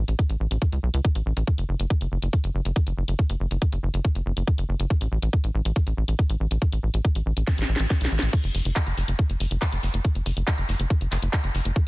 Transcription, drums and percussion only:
0.08 closed hi-hat
0.19 kick, closed hi-hat
0.30 closed hi-hat
0.51 closed hi-hat
0.62 kick, closed hi-hat
0.72 closed hi-hat
0.94 closed hi-hat
1.05 kick, closed hi-hat
1.15 closed hi-hat
1.37 closed hi-hat
1.47 kick, closed hi-hat
1.58 closed hi-hat
1.80 closed hi-hat
1.90 kick, closed hi-hat
2.01 closed hi-hat
2.22 closed hi-hat
2.33 kick, closed hi-hat
2.44 closed hi-hat
2.65 closed hi-hat
2.76 kick, closed hi-hat
2.87 closed hi-hat
3.08 closed hi-hat
3.19 kick, closed hi-hat
3.30 closed hi-hat
3.51 closed hi-hat
3.62 kick, closed hi-hat
3.72 closed hi-hat
3.94 closed hi-hat
4.05 kick, closed hi-hat
4.15 closed hi-hat
4.37 closed hi-hat
4.47 kick, closed hi-hat
4.58 closed hi-hat
4.80 closed hi-hat
4.90 kick, closed hi-hat
5.01 closed hi-hat
5.22 closed hi-hat
5.33 kick, closed hi-hat
5.44 closed hi-hat
5.65 closed hi-hat
5.76 kick, closed hi-hat
5.87 closed hi-hat
6.08 closed hi-hat
6.19 kick, closed hi-hat
6.30 closed hi-hat
6.51 closed hi-hat
6.62 kick, closed hi-hat
6.72 closed hi-hat
6.94 closed hi-hat
7.05 kick, closed hi-hat
7.15 closed hi-hat
7.37 closed hi-hat
7.47 kick, snare, closed hi-hat
7.58 snare, closed hi-hat
7.76 snare, closed hi-hat
7.90 kick, snare, closed hi-hat
8.01 snare, closed hi-hat
8.19 snare, closed hi-hat
8.33 kick, closed hi-hat, crash
8.44 closed hi-hat
8.55 open hi-hat
8.65 closed hi-hat
8.76 kick, clap, closed hi-hat
8.87 closed hi-hat
8.97 open hi-hat
9.08 closed hi-hat
9.19 kick, closed hi-hat
9.30 closed hi-hat
9.40 open hi-hat
9.51 closed hi-hat
9.62 kick, clap, closed hi-hat
9.72 closed hi-hat
9.83 open hi-hat
9.94 closed hi-hat
10.05 kick, closed hi-hat
10.15 closed hi-hat
10.26 open hi-hat
10.37 closed hi-hat
10.47 kick, clap, closed hi-hat
10.58 closed hi-hat
10.69 open hi-hat
10.80 closed hi-hat
10.90 kick, closed hi-hat
11.01 closed hi-hat
11.12 clap, open hi-hat
11.22 closed hi-hat
11.33 kick, clap, closed hi-hat
11.44 closed hi-hat
11.55 open hi-hat
11.65 closed hi-hat
11.76 kick, closed hi-hat

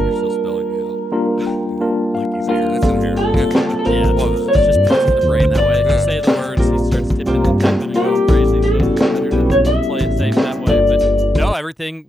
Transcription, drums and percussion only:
2.81 kick, closed hi-hat, shaker
3.00 shaker
3.16 closed hi-hat
3.34 kick, shaker
3.51 finger snap, closed hi-hat, shaker
3.55 snare
3.70 shaker
3.85 closed hi-hat
4.04 kick, shaker
4.19 closed hi-hat, shaker
4.36 shaker
4.53 kick, closed hi-hat, shaker
4.72 shaker
4.87 finger snap, snare, closed hi-hat, shaker
5.07 kick, shaker
5.21 closed hi-hat, shaker
5.40 kick, shaker
5.54 kick, closed hi-hat, shaker
5.74 shaker
5.89 kick, closed hi-hat
6.10 shaker
6.23 finger snap, closed hi-hat, shaker
6.27 snare
6.43 shaker
6.57 kick, closed hi-hat
6.78 shaker
6.91 kick, closed hi-hat, shaker
7.10 kick, shaker
7.26 closed hi-hat, shaker
7.45 kick, shaker
7.60 finger snap, snare, closed hi-hat, shaker
7.80 shaker
7.94 closed hi-hat, shaker
8.15 shaker
8.28 kick, closed hi-hat, shaker
8.48 shaker
8.62 closed hi-hat
8.80 kick, shaker
8.96 finger snap, closed hi-hat, shaker
9.01 snare
9.16 shaker
9.31 closed hi-hat
9.50 kick, shaker
9.65 closed hi-hat, shaker
9.83 shaker
9.99 kick, closed hi-hat, shaker
10.17 shaker
10.32 finger snap, closed hi-hat, shaker
10.37 snare
10.52 shaker
10.66 kick, closed hi-hat, shaker
10.87 shaker
10.99 closed hi-hat, shaker
11.18 shaker
11.35 kick, closed hi-hat

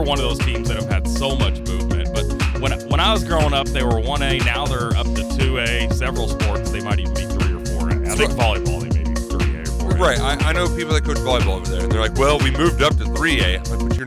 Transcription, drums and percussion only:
0.06 maracas
0.16 open hi-hat, low conga, maracas
0.30 closed hi-hat, muted conga, high conga, maracas
0.41 kick, clap, closed hi-hat, maracas
0.55 cross-stick, maracas
0.65 mid tom, open hi-hat, muted conga, high conga, maracas
0.80 closed hi-hat, high conga, maracas
0.91 kick, closed hi-hat, maracas
1.05 muted conga, maracas
1.16 cross-stick, open hi-hat, maracas
1.30 closed hi-hat, maracas
1.41 kick, clap, closed hi-hat, high conga, maracas
1.55 muted conga
1.66 open hi-hat, high conga, maracas
1.80 closed hi-hat, maracas
1.91 kick, cross-stick, closed hi-hat, muted conga, high conga, maracas
2.05 maracas
2.15 mid tom, open hi-hat, high conga, maracas
2.30 closed hi-hat, muted conga, maracas
2.40 kick, clap, closed hi-hat, maracas
2.55 cross-stick, mid tom, maracas
2.65 open hi-hat, muted conga, low conga, maracas
2.80 closed hi-hat, maracas
2.91 kick, closed hi-hat, maracas
3.05 muted conga, maracas
3.16 cross-stick, mid tom, open hi-hat, maracas
3.30 open hi-hat, maracas
3.41 kick, clap, closed hi-hat, high conga, maracas
3.55 muted conga, low conga, maracas
3.66 open hi-hat, high conga, maracas
3.80 closed hi-hat, maracas
3.91 kick, cross-stick, closed hi-hat, muted conga, low conga, maracas
4.06 maracas
4.15 open hi-hat, low conga, maracas
4.29 closed hi-hat, muted conga, high conga, maracas
4.40 kick, clap, closed hi-hat, maracas
4.54 cross-stick, maracas
4.66 snare, mid tom, open hi-hat, muted conga, high conga, maracas
4.80 closed hi-hat, mid tom, high conga, maracas
4.91 kick, closed hi-hat, crash, maracas
5.05 muted conga, maracas
5.16 cross-stick, open hi-hat, maracas
5.30 closed hi-hat, maracas
5.41 kick, clap, closed hi-hat, high conga, maracas
5.55 muted conga
5.66 open hi-hat, high conga, maracas
5.80 closed hi-hat, maracas
5.90 kick, cross-stick, closed hi-hat, muted conga, high conga, maracas
6.06 maracas
6.16 mid tom, open hi-hat, high conga, maracas
6.30 closed hi-hat, muted conga, maracas
6.41 kick, clap, closed hi-hat, maracas
6.55 cross-stick, mid tom, maracas
6.65 open hi-hat, muted conga, low conga, maracas
6.80 closed hi-hat, maracas
6.91 kick, closed hi-hat, maracas
7.05 muted conga, maracas
7.16 cross-stick, mid tom, open hi-hat, maracas
7.30 closed hi-hat, maracas
7.41 kick, clap, closed hi-hat, high conga, maracas
7.55 muted conga
7.65 open hi-hat, high conga, maracas
7.80 closed hi-hat, maracas
7.91 kick, cross-stick, closed hi-hat, muted conga, low conga, maracas
8.05 maracas
8.16 open hi-hat, low conga, maracas
8.30 closed hi-hat, muted conga, high conga, maracas
8.41 kick, clap, closed hi-hat, maracas
8.55 cross-stick, maracas
8.66 mid tom, open hi-hat, muted conga, high conga, maracas
8.80 closed hi-hat, high conga, maracas
8.91 kick, closed hi-hat, maracas
9.05 muted conga, maracas
9.16 cross-stick, open hi-hat, maracas
9.30 closed hi-hat, maracas
9.41 kick, clap, closed hi-hat, high conga, maracas
9.55 muted conga
9.66 open hi-hat, high conga, maracas
9.79 closed hi-hat, maracas
9.90 kick, cross-stick, closed hi-hat, muted conga, high conga, maracas
10.05 maracas
10.16 mid tom, open hi-hat, high conga, maracas
10.30 closed hi-hat, muted conga, maracas
10.40 kick, clap, closed hi-hat, maracas
10.55 cross-stick, mid tom, maracas
10.65 open hi-hat, muted conga, low conga, maracas
10.80 closed hi-hat, maracas
10.90 kick, closed hi-hat, maracas
11.05 muted conga, maracas
11.16 cross-stick, mid tom, open hi-hat, maracas
11.30 closed hi-hat, maracas
11.40 kick, clap, closed hi-hat, high conga, maracas
11.55 muted conga
11.65 open hi-hat, high conga, maracas
11.80 closed hi-hat, maracas
11.90 kick, cross-stick, closed hi-hat, muted conga, low conga, maracas
12.05 maracas
12.15 open hi-hat, low conga, maracas
12.29 closed hi-hat, muted conga, high conga, maracas
12.41 kick, clap, closed hi-hat, maracas
12.55 cross-stick, maracas
12.65 mid tom, open hi-hat, muted conga, high conga, maracas
12.80 closed hi-hat, high conga, maracas
12.91 kick, closed hi-hat, maracas
13.05 muted conga, maracas
13.16 cross-stick, open hi-hat, maracas
13.30 closed hi-hat, maracas
13.40 kick, clap, closed hi-hat, high conga, maracas
13.56 muted conga
13.65 open hi-hat, high conga, maracas
13.80 closed hi-hat, maracas
13.90 kick, cross-stick, closed hi-hat, muted conga, high conga, maracas

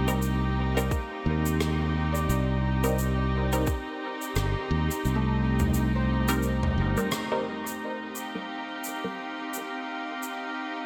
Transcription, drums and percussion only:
0.08 shaker
0.22 shaker
0.77 shaker
0.91 kick, shaker
1.46 shaker
1.61 cross-stick, shaker
2.15 shaker
2.30 shaker
2.84 shaker
2.98 shaker
3.52 shaker
3.67 kick, shaker
4.22 shaker
4.36 cross-stick, shaker
4.91 shaker
5.05 shaker
5.59 mid tom, shaker
5.74 shaker
6.28 shaker
6.43 shaker
6.63 mid tom
6.97 shaker
7.11 cross-stick, shaker
7.67 shaker
8.15 shaker
8.84 shaker
9.54 shaker
10.23 shaker

